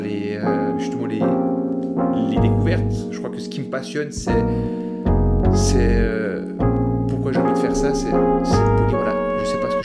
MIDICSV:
0, 0, Header, 1, 5, 480
1, 0, Start_track
1, 0, Tempo, 769231
1, 1480, Time_signature, 4, 2, 24, 8
1, 6133, End_track
2, 0, Start_track
2, 0, Title_t, "Flugelhorn"
2, 0, Program_c, 0, 56
2, 4853, Note_on_c, 0, 68, 88
2, 5301, Note_off_c, 0, 68, 0
2, 5329, Note_on_c, 0, 70, 103
2, 5548, Note_off_c, 0, 70, 0
2, 5570, Note_on_c, 0, 73, 119
2, 6133, Note_off_c, 0, 73, 0
2, 6133, End_track
3, 0, Start_track
3, 0, Title_t, "Reed electric piano"
3, 0, Program_c, 1, 4
3, 0, Control_c, 1, 64, 127
3, 0, Note_on_c, 1, 54, 66
3, 0, Note_on_c, 1, 57, 61
3, 0, Note_on_c, 1, 61, 66
3, 0, Note_on_c, 1, 63, 46
3, 0, Note_on_c, 1, 64, 66
3, 0, Note_on_c, 1, 68, 79
3, 270, Note_on_c, 1, 53, 77
3, 273, Note_off_c, 1, 54, 0
3, 275, Note_on_c, 1, 58, 71
3, 276, Note_off_c, 1, 57, 0
3, 279, Note_off_c, 1, 61, 0
3, 282, Note_off_c, 1, 64, 0
3, 282, Note_on_c, 1, 60, 68
3, 284, Note_off_c, 1, 68, 0
3, 287, Control_c, 1, 64, 0
3, 287, Note_on_c, 1, 61, 69
3, 289, Note_off_c, 1, 63, 0
3, 292, Note_on_c, 1, 68, 88
3, 406, Control_c, 1, 64, 127
3, 689, Note_off_c, 1, 53, 0
3, 691, Note_off_c, 1, 58, 0
3, 695, Note_off_c, 1, 60, 0
3, 697, Note_off_c, 1, 61, 0
3, 700, Note_off_c, 1, 68, 0
3, 752, Note_on_c, 1, 53, 76
3, 758, Note_on_c, 1, 58, 71
3, 764, Note_on_c, 1, 60, 73
3, 769, Note_on_c, 1, 61, 73
3, 775, Note_on_c, 1, 67, 87
3, 1160, Note_off_c, 1, 53, 0
3, 1163, Note_off_c, 1, 58, 0
3, 1166, Note_off_c, 1, 60, 0
3, 1169, Note_off_c, 1, 61, 0
3, 1171, Note_off_c, 1, 67, 0
3, 1228, Note_on_c, 1, 53, 67
3, 1233, Note_on_c, 1, 58, 59
3, 1239, Note_on_c, 1, 60, 68
3, 1245, Note_on_c, 1, 61, 64
3, 1250, Note_on_c, 1, 65, 79
3, 1436, Note_off_c, 1, 53, 0
3, 1439, Note_off_c, 1, 58, 0
3, 1441, Note_off_c, 1, 60, 0
3, 1444, Note_off_c, 1, 61, 0
3, 1447, Note_off_c, 1, 65, 0
3, 1469, Note_on_c, 1, 54, 75
3, 1475, Note_on_c, 1, 58, 67
3, 1480, Note_on_c, 1, 59, 64
3, 1486, Note_on_c, 1, 63, 64
3, 1488, Control_c, 1, 64, 0
3, 1491, Note_on_c, 1, 68, 78
3, 1598, Control_c, 1, 64, 127
3, 2220, Note_off_c, 1, 54, 0
3, 2223, Note_off_c, 1, 58, 0
3, 2226, Note_off_c, 1, 59, 0
3, 2229, Note_off_c, 1, 63, 0
3, 2231, Note_off_c, 1, 68, 0
3, 2660, Note_on_c, 1, 54, 75
3, 2666, Note_on_c, 1, 58, 79
3, 2671, Note_on_c, 1, 59, 66
3, 2678, Note_on_c, 1, 63, 72
3, 2682, Note_on_c, 1, 70, 86
3, 3074, Note_off_c, 1, 54, 0
3, 3077, Note_off_c, 1, 58, 0
3, 3080, Note_off_c, 1, 59, 0
3, 3083, Note_off_c, 1, 63, 0
3, 3085, Note_off_c, 1, 70, 0
3, 3151, Note_on_c, 1, 54, 73
3, 3157, Note_on_c, 1, 58, 67
3, 3162, Note_on_c, 1, 59, 71
3, 3168, Note_on_c, 1, 63, 64
3, 3174, Note_on_c, 1, 68, 80
3, 3358, Note_off_c, 1, 54, 0
3, 3360, Note_off_c, 1, 58, 0
3, 3363, Note_off_c, 1, 59, 0
3, 3366, Note_off_c, 1, 63, 0
3, 3369, Note_off_c, 1, 68, 0
3, 3390, Note_on_c, 1, 54, 69
3, 3395, Note_on_c, 1, 57, 61
3, 3400, Note_on_c, 1, 61, 70
3, 3406, Note_on_c, 1, 64, 72
3, 3407, Control_c, 1, 64, 0
3, 3411, Note_on_c, 1, 66, 66
3, 3452, Note_on_c, 1, 68, 85
3, 3459, Note_off_c, 1, 66, 0
3, 3535, Control_c, 1, 64, 127
3, 4113, Note_on_c, 1, 53, 76
3, 4115, Note_off_c, 1, 54, 0
3, 4117, Note_off_c, 1, 57, 0
3, 4118, Note_on_c, 1, 58, 74
3, 4120, Note_off_c, 1, 61, 0
3, 4123, Note_off_c, 1, 64, 0
3, 4125, Note_on_c, 1, 60, 76
3, 4127, Control_c, 1, 64, 0
3, 4128, Note_off_c, 1, 68, 0
3, 4130, Note_on_c, 1, 61, 70
3, 4135, Note_on_c, 1, 68, 85
3, 4222, Control_c, 1, 64, 127
3, 4530, Note_off_c, 1, 53, 0
3, 4533, Note_off_c, 1, 58, 0
3, 4536, Note_off_c, 1, 60, 0
3, 4539, Note_off_c, 1, 61, 0
3, 4541, Note_off_c, 1, 68, 0
3, 4586, Note_on_c, 1, 53, 82
3, 4591, Note_on_c, 1, 58, 77
3, 4597, Note_on_c, 1, 60, 74
3, 4603, Note_on_c, 1, 61, 76
3, 4607, Note_on_c, 1, 67, 73
3, 4648, Note_on_c, 1, 68, 89
3, 4657, Note_off_c, 1, 67, 0
3, 4997, Note_off_c, 1, 53, 0
3, 5000, Note_off_c, 1, 58, 0
3, 5002, Note_off_c, 1, 60, 0
3, 5006, Note_off_c, 1, 61, 0
3, 5028, Note_off_c, 1, 68, 0
3, 5068, Note_on_c, 1, 53, 73
3, 5073, Note_on_c, 1, 58, 63
3, 5079, Note_on_c, 1, 60, 70
3, 5085, Note_on_c, 1, 61, 59
3, 5090, Note_on_c, 1, 68, 81
3, 5276, Note_off_c, 1, 53, 0
3, 5278, Note_off_c, 1, 58, 0
3, 5281, Note_off_c, 1, 60, 0
3, 5284, Note_off_c, 1, 61, 0
3, 5287, Note_off_c, 1, 68, 0
3, 5305, Note_on_c, 1, 54, 81
3, 5311, Note_on_c, 1, 58, 70
3, 5316, Note_on_c, 1, 59, 71
3, 5322, Note_on_c, 1, 63, 73
3, 5327, Note_on_c, 1, 68, 98
3, 5329, Control_c, 1, 64, 0
3, 5439, Control_c, 1, 64, 127
3, 6059, Note_off_c, 1, 54, 0
3, 6062, Note_off_c, 1, 58, 0
3, 6064, Note_off_c, 1, 59, 0
3, 6067, Note_off_c, 1, 63, 0
3, 6070, Note_off_c, 1, 68, 0
3, 6133, End_track
4, 0, Start_track
4, 0, Title_t, "Upright bass"
4, 0, Program_c, 2, 32
4, 1480, Note_on_c, 2, 32, 85
4, 1827, Note_off_c, 2, 32, 0
4, 2679, Note_on_c, 2, 34, 70
4, 2889, Note_off_c, 2, 34, 0
4, 3159, Note_on_c, 2, 29, 88
4, 3369, Note_off_c, 2, 29, 0
4, 3398, Note_on_c, 2, 30, 96
4, 3747, Note_off_c, 2, 30, 0
4, 4120, Note_on_c, 2, 34, 85
4, 4539, Note_off_c, 2, 34, 0
4, 5320, Note_on_c, 2, 32, 105
4, 5530, Note_off_c, 2, 32, 0
4, 6133, End_track
5, 0, Start_track
5, 0, Title_t, "Muted upright bass strokes"
5, 2598, Note_on_c, 9, 29, 45
5, 2660, Note_off_c, 9, 29, 0
5, 6133, End_track
0, 0, End_of_file